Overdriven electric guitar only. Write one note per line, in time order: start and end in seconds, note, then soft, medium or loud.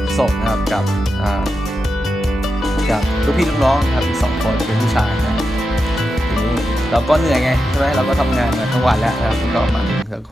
3.02 4.20 A2 loud
3.02 3.41 E3 loud
3.02 3.42 A3 loud
3.02 3.43 C4 loud
3.02 3.44 E4 loud
3.41 3.82 E3 medium
3.41 3.65 A3 medium
3.41 3.63 C4 medium
3.41 3.61 E4 medium
3.62 3.83 A3 medium
3.62 3.84 C4 medium
3.62 3.86 E4 medium
3.83 4.21 E3 medium
3.83 4.04 A3 medium
3.83 4.03 C4 medium
3.83 4.01 E4 medium
4.02 4.22 A3 medium
4.02 4.23 C4 medium
4.02 4.24 E4 medium
4.21 4.60 A2 medium
4.21 4.62 E3 medium
4.21 4.62 A3 medium
4.21 4.63 C4 loud
4.21 4.64 E4 loud
4.61 4.99 A2 loud
4.61 5.01 E3 loud
4.61 5.01 A3 medium
4.61 5.02 C4 loud
4.65 5.03 E4 loud
5.00 5.59 A2 loud
5.00 5.38 E3 loud
5.00 5.39 A3 loud
5.00 5.40 C4 loud
5.00 5.42 E4 loud
5.38 5.78 E3 medium
5.38 5.60 A3 medium
5.38 5.60 C4 medium
5.38 5.58 E4 medium
5.58 5.78 A3 medium
5.58 5.81 C4 medium
5.58 5.81 E4 medium
5.78 6.18 E3 medium
5.78 6.00 A3 medium
5.78 5.99 C4 medium
5.78 5.97 E4 medium
5.97 6.18 A3 medium
5.97 6.20 C4 medium
5.97 6.21 E4 medium
6.17 6.55 A2 medium
6.17 6.57 E3 loud
6.17 6.57 A3 loud
6.17 6.58 C4 medium
6.17 6.59 E4 loud
6.56 6.94 A2 medium
6.56 6.96 E3 loud
6.56 6.95 A3 medium
6.56 6.98 C4 loud
6.56 6.99 E4 loud
6.96 8.13 C3 loud
6.96 7.34 E3 loud
6.96 7.35 G3 loud
6.96 7.37 C4 loud
6.96 7.38 E4 loud
7.35 7.74 E3 medium
7.35 7.58 G3 medium
7.35 7.57 C4 medium
7.35 7.55 E4 medium
7.55 7.75 G3 medium
7.55 7.76 C4 medium
7.55 7.77 E4 medium
7.74 8.14 E3 medium
7.74 7.98 G3 medium
7.74 7.96 C4 medium
7.74 7.94 E4 medium
7.94 8.16 G3 medium
7.94 8.16 C4 medium
7.94 8.17 E4 medium
8.14 8.51 C3 medium
8.14 8.53 E3 loud
8.14 8.53 G3 loud
8.14 8.54 C4 loud
8.14 8.55 E4 loud
8.51 8.89 C3 medium
8.51 8.90 E3 loud
8.51 8.91 G3 medium
8.51 8.92 C4 loud
8.51 8.93 E4 loud
8.91 9.50 C3 loud
8.91 9.28 E3 loud
8.91 9.30 G3 loud
8.91 9.31 C4 loud
8.91 9.32 E4 loud
9.30 9.67 E3 medium
9.30 9.52 G3 medium
9.30 9.50 C4 medium
9.30 9.49 E4 medium
9.50 9.69 G3 medium
9.50 9.70 C4 medium
9.50 9.70 E4 medium
9.68 10.02 E3 medium
9.68 9.90 G3 medium
9.68 9.88 C4 medium
9.68 9.86 E4 medium
9.88 10.02 G3 medium
9.88 10.02 C4 medium
9.88 10.02 E4 medium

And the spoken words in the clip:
ศพนะครับกับอ่ากับลูกพี่ลูกน้องครับ อีกสองคนเป็นผู้ชายนะทีนี้เราก็เหนื่อยไงใช่ไหมเราก็ทำงานมาทั้งวันแล้วนะครับ แล้วก็มาถึง